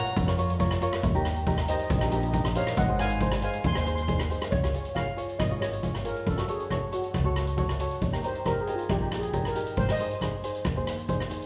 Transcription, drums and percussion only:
0.06 closed hi-hat medium
0.06 shaker soft
0.17 kick loud
0.17 closed hi-hat medium
0.17 shaker loud
0.28 cross-stick medium
0.28 shaker soft
0.39 closed hi-hat medium
0.39 shaker medium
0.50 closed hi-hat medium
0.60 kick medium
0.60 closed hi-hat medium
0.60 shaker loud
0.71 cross-stick medium
0.82 closed hi-hat medium
0.82 shaker medium
0.93 cross-stick medium
0.93 closed hi-hat medium
1.03 kick loud
1.03 closed hi-hat medium
1.03 shaker loud
1.15 shaker soft
1.25 cross-stick medium
1.25 closed hi-hat medium
1.25 shaker medium
1.36 closed hi-hat medium
1.36 shaker soft
1.46 kick medium
1.46 closed hi-hat medium
1.46 shaker loud
1.58 cross-stick medium
1.58 shaker soft
1.68 closed hi-hat loud
1.68 shaker medium
1.79 closed hi-hat medium
1.79 shaker soft
1.90 kick loud
1.90 closed hi-hat medium
1.90 shaker loud
2.01 cross-stick medium
2.12 closed hi-hat medium
2.12 shaker medium
2.23 closed hi-hat medium
2.33 kick medium
2.33 closed hi-hat medium
2.33 shaker loud
2.45 cross-stick medium
2.55 closed hi-hat medium
2.55 shaker medium
2.67 cross-stick medium
2.67 closed hi-hat medium
2.77 kick loud
2.77 closed hi-hat medium
2.77 shaker medium
2.90 shaker soft
2.99 cross-stick medium
2.99 closed hi-hat medium
2.99 shaker medium
3.10 closed hi-hat medium
3.10 shaker soft
3.20 kick medium
3.20 closed hi-hat medium
3.20 shaker medium
3.31 cross-stick medium
3.31 shaker soft
3.42 closed hi-hat loud
3.42 shaker medium
3.53 closed hi-hat medium
3.53 shaker soft
3.64 kick loud
3.64 closed hi-hat medium
3.64 shaker loud
3.75 cross-stick medium
3.75 shaker soft
3.86 closed hi-hat medium
3.86 shaker medium
3.98 closed hi-hat medium
3.98 shaker soft
4.08 kick medium
4.08 closed hi-hat medium
4.08 shaker loud
4.19 cross-stick medium
4.19 shaker soft
4.30 closed hi-hat medium
4.30 shaker medium
4.42 cross-stick medium
4.42 closed hi-hat medium
4.42 shaker soft
4.52 kick loud
4.52 closed hi-hat medium
4.52 shaker medium
4.64 cross-stick medium
4.74 closed hi-hat medium
4.74 shaker medium
4.85 closed hi-hat medium
4.95 kick medium
4.95 cross-stick medium
4.95 closed hi-hat medium
4.95 shaker medium
5.18 closed hi-hat medium
5.18 shaker medium
5.29 closed hi-hat medium
5.40 kick loud
5.40 cross-stick medium
5.40 closed hi-hat medium
5.40 shaker medium
5.62 cross-stick medium
5.62 closed hi-hat medium
5.73 closed hi-hat medium
5.73 shaker soft
5.83 kick medium
5.83 closed hi-hat medium
5.83 shaker medium
5.95 cross-stick medium
6.05 closed hi-hat medium
6.16 closed hi-hat medium
6.26 kick loud
6.26 closed hi-hat medium
6.26 shaker medium
6.38 cross-stick medium
6.48 closed hi-hat medium
6.48 shaker medium
6.60 closed hi-hat medium
6.70 kick medium
6.70 cross-stick medium
6.70 closed hi-hat medium
6.70 shaker medium
6.92 closed hi-hat medium
6.92 shaker medium
7.04 closed hi-hat medium
7.14 kick medium
7.14 cross-stick medium
7.14 closed hi-hat medium
7.14 shaker medium
7.36 cross-stick medium
7.36 closed hi-hat medium
7.36 shaker medium
7.47 closed hi-hat medium
7.47 shaker soft
7.58 kick medium
7.58 closed hi-hat medium
7.58 shaker medium
7.69 cross-stick medium
7.80 closed hi-hat medium
7.80 shaker medium
7.91 closed hi-hat medium
8.01 kick loud
8.01 closed hi-hat medium
8.01 shaker medium
8.13 cross-stick medium
8.23 closed hi-hat medium
8.23 shaker medium
8.35 closed hi-hat medium
8.45 kick medium
8.45 cross-stick medium
8.45 closed hi-hat medium
8.45 shaker medium
8.67 closed hi-hat medium
8.67 shaker medium
8.79 closed hi-hat medium
8.89 kick loud
8.89 cross-stick medium
8.89 closed hi-hat medium
8.89 shaker medium
9.12 cross-stick medium
9.12 closed hi-hat medium
9.12 shaker medium
9.23 closed hi-hat medium
9.23 shaker soft
9.33 kick medium
9.33 closed hi-hat medium
9.33 shaker medium
9.45 cross-stick medium
9.55 closed hi-hat medium
9.55 shaker medium
9.67 closed hi-hat medium
9.77 kick loud
9.77 closed hi-hat medium
9.77 shaker medium
9.89 cross-stick medium
9.99 closed hi-hat medium
9.99 shaker medium
10.11 closed hi-hat medium
10.21 kick medium
10.21 cross-stick medium
10.21 closed hi-hat medium
10.21 shaker medium
10.43 closed hi-hat medium
10.43 shaker medium
10.55 closed hi-hat medium
10.65 kick medium
10.65 cross-stick medium
10.65 closed hi-hat medium
10.65 shaker medium
10.87 cross-stick medium
10.87 closed hi-hat medium
10.87 shaker medium
10.98 closed hi-hat medium
10.98 shaker soft
11.09 kick medium
11.09 closed hi-hat medium
11.09 shaker medium
11.20 cross-stick medium
11.30 closed hi-hat medium
11.30 shaker medium
11.42 closed hi-hat medium
11.42 shaker soft

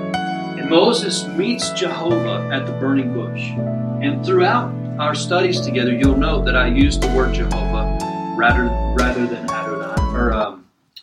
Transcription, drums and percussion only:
6.04 kick loud
6.04 closed hi-hat medium
6.81 kick loud
7.02 snare loud
7.02 closed hi-hat medium
7.51 closed hi-hat medium
8.00 closed hi-hat medium
8.49 kick medium
8.98 snare loud
8.98 closed hi-hat medium
9.48 closed hi-hat medium
9.97 kick loud
9.97 closed hi-hat medium

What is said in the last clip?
And Moses meets Jehovah at the burning bush. And throughout our studies together, you'll note that I use the word Jehovah rather, rather than Adonai or um,